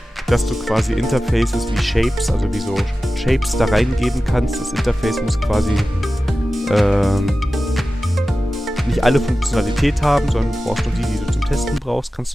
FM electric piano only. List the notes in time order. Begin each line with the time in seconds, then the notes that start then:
0.28 A#3 D4 F4 A4
1.03 A#3 D4 F4 A4
1.53 A#3 D4 F4 A#4
2.28 A#3 D4 F4 A4
3.03 A#3 D4 F4 A4
3.53 A#3 D4 F4 A#4
4.28 A#3 D4 D#4 G4
5.03 A#3 D4 D#4 G4
5.53 A#3 D4 D#4 A4
6.28 A#3 D4 D#4 G4
7.03 A#3 D4 D#4 G4
7.53 A#3 D4 D#4 A4
8.28 A#3 D4 F4 A4
9.03 A#3 D4 F4 A4
9.53 A#3 D4 F4 A#4
10.28 A#3 D4 F4 A4
11.03 A#3 D4 F4 A4
11.53 A#3 D4 F4 A#4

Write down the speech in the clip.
dass du quasi Interfaces wie Shapes, also wie so Shapes da reingeben kannst. Das Interface muss quasi ähm, nicht alle Funktionalität haben, sondern du brauchst nur die, die du zum Testen brauchst, kannst